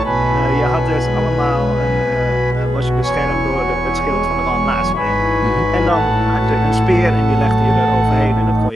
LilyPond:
<<
  \new Staff \with { instrumentName = "Pipe organ" } { \time 3/4 \key e \major \tempo 4 = 62 << { <b' gis'' b''>2~ <b' gis'' b''>8 r8 | <cis'' gis'' cis'''>2 <b' gis'' b''>4 | <a' fis'' a''>2~ <a' fis'' a''>8 r8 | } \\ { b,16 e'16 fis'16 e'16 gis16 e'16 gis16 fis16 b,16 fis'16 gis'16 fis'16 | e,16 e'16 fis'16 e'16 gis16 e'16 gis16 fis16 gis,16 e'16 fis'16 e'16 | a,16 e'16 fis'16 e'16 fis16 e'16 fis16 e16 a,16 dis'16 e'16 dis'16 | } >> }
  \new Staff \with { instrumentName = "Pipe organ" } { \clef bass \time 3/4 \key e \major b,,2 b,,4 | e,,2 gis,,4 | a,,2 a,,4 | }
>>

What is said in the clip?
Je had dus allemaal een, was je beschermd door de, het schild van de man naast van je. Mhm. En dan had je een speer en die legde je er overheen en dan kon